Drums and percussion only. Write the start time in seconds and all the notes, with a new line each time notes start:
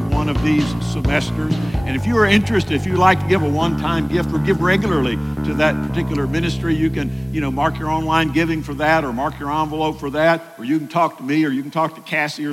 0.12 kick, open hi-hat
0.35 kick, snare
0.58 snare, open hi-hat
1.05 kick, open hi-hat
1.51 snare, open hi-hat
1.74 kick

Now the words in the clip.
one of these semesters. And if you are interested, if you'd like to give a one-time gift or give regularly to that particular ministry, you can, you know, mark your online giving for that or mark your envelope for that, or you can talk to me or you can talk to Cassie or